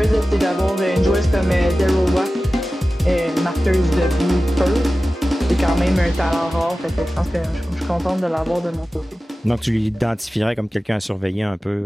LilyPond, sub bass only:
\new Staff \with { instrumentName = "Sub bass" } { \clef bass \time 4/4 \key c \minor \tempo 4 = 162 c,4 r8 d,16 r8. d,4.~ | d,4. d,16 r2 r16 | r4. d,8 c,4~ c,16 r16 c,8~ | c,4. d,16 r16 c,16 r16 c,8. bes,,16 c,8 |
c,4 r8 d,16 r8. d,4.~ | d,4. d,16 r2 r16 | r4. d,8 c,4~ c,16 r16 c,8~ | c,4. d,16 r8. ees,4 ees,16 r16 | }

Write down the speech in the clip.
tu sais, d'avoir une joueuse comme euh, Daryl Watts, euh, une marqueuse de but pure, c'est quand même un talent rare, fait que je pense que je, je suis contente de l'avoir de mon côté. Donc, tu l'identifierais comme quelqu'un à surveiller un peu.